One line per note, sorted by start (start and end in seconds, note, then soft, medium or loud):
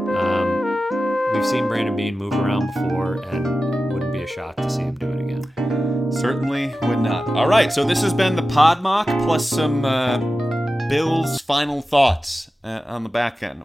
0.00 0.13 G#3 medium
0.00 0.13 C4 medium
0.00 0.13 D4 medium
0.00 0.13 F4 medium
0.08 0.65 C5 loud
0.21 0.71 G#3 medium
0.21 0.72 C4 medium
0.21 0.72 D4 medium
0.21 0.72 F4 medium
0.63 0.92 A#4 medium
0.90 1.12 G#3 medium
0.90 1.12 C4 medium
0.90 1.13 D4 medium
0.90 1.13 F4 medium
0.90 2.04 C5 medium
1.19 1.27 D4 soft
1.19 1.27 F4 soft
1.34 1.65 G#3 medium
1.34 1.65 C4 medium
1.34 1.65 D4 medium
1.34 1.65 G#4 medium
1.75 2.06 G#3 medium
1.75 2.06 C4 medium
1.75 2.06 D4 medium
1.75 2.06 F4 medium
2.19 2.25 D4 soft
2.19 2.26 F4 soft
2.31 2.62 C3 loud
2.31 2.62 A#3 medium
2.31 2.62 D4 medium
2.31 2.62 D#4 loud
2.31 2.63 G4 loud
2.61 2.76 G#5 medium
2.75 3.15 C3 medium
2.75 3.15 A#3 medium
2.75 3.15 D4 medium
2.75 3.15 D#4 medium
2.75 3.04 A#4 medium
2.75 2.88 F#5 medium
2.90 3.04 G5 medium
3.06 3.17 A#4 medium
3.17 3.32 D5 medium
3.32 3.41 C3 medium
3.32 3.41 A#3 medium
3.32 3.41 D4 medium
3.32 3.41 D#4 medium
3.32 3.42 G4 medium
3.32 3.46 G5 medium
3.44 4.16 C3 medium
3.44 4.16 A#3 medium
3.44 4.16 D4 medium
3.44 4.17 D#4 medium
3.44 4.17 G4 medium
3.44 3.60 F5 medium
3.62 3.74 D5 medium
3.73 3.88 D#5 medium
3.91 4.02 C5 medium
4.01 4.16 D5 medium
4.18 4.30 C5 medium
4.30 4.45 A#4 medium
4.44 4.51 D#4 soft
4.44 4.51 G4 soft
4.57 4.88 C3 loud
4.57 4.88 A#3 medium
4.57 4.88 D4 medium
4.57 4.88 D#4 medium
4.57 4.88 G4 loud
5.01 5.40 C3 medium
5.01 5.40 A#3 medium
5.01 5.40 D4 medium
5.01 5.40 D#4 medium
5.01 5.41 A#4 medium
5.57 5.66 C3 medium
5.57 5.66 A#3 medium
5.57 5.67 D4 medium
5.57 5.67 D#4 medium
5.57 5.67 G4 medium
5.70 6.42 C3 medium
5.70 6.42 A#3 medium
5.70 6.42 D4 medium
5.70 6.42 D#4 medium
5.70 6.42 A#4 medium
6.16 6.27 F5 medium
6.29 6.43 D#5 medium
6.43 6.55 F5 medium
6.55 6.70 D#5 medium
6.69 6.76 D#4 soft
6.69 6.76 G4 soft
6.69 6.84 D5 medium
6.82 7.13 A#2 medium
6.82 7.13 C4 medium
6.82 7.13 D4 medium
6.82 7.00 F4 medium
6.82 7.09 G#4 loud
6.82 6.99 C5 medium
7.01 7.12 F4 soft
7.10 7.25 G#4 medium
7.26 7.65 A#2 medium
7.26 7.65 C4 medium
7.26 7.65 D4 medium
7.26 7.66 F4 medium
7.26 7.66 G#4 medium
7.26 7.40 C5 medium
7.42 7.56 D5 medium
7.57 7.68 D#5 medium
7.68 7.83 F5 medium
7.83 7.92 A#2 medium
7.83 7.92 C4 medium
7.83 7.92 D4 medium
7.83 7.92 F4 medium
7.83 7.93 G#4 medium
7.83 8.65 G5 medium
7.95 8.67 A#2 medium
7.95 8.67 C4 medium
7.95 8.67 D4 medium
7.95 8.68 F4 medium
7.95 8.68 G#4 medium
8.95 9.01 F4 soft
8.95 9.02 G#4 soft
9.07 9.38 A#2 loud
9.07 9.38 C4 loud
9.07 9.38 D4 medium
9.07 9.38 F4 loud
9.07 9.39 G#4 loud
9.51 9.91 A#2 medium
9.51 9.91 C4 medium
9.51 9.91 D4 medium
9.51 9.91 F4 medium
9.51 9.91 G#4 medium
10.07 10.17 A#2 medium
10.07 10.17 C4 medium
10.07 10.17 D4 medium
10.07 10.17 F4 medium
10.07 10.17 G#4 medium
10.20 10.93 A#2 medium
10.20 10.93 C4 medium
10.20 10.93 D4 medium
10.20 10.93 F4 medium
10.20 10.93 A#4 medium
10.40 10.51 D#5 medium
10.51 10.66 F5 medium
10.68 10.79 G5 medium
10.80 11.20 G#5 loud
11.05 11.38 C3 medium
11.05 11.38 A#3 medium
11.05 11.38 D4 medium
11.05 11.38 D#4 medium
11.05 11.38 G4 medium
11.24 11.35 F5 medium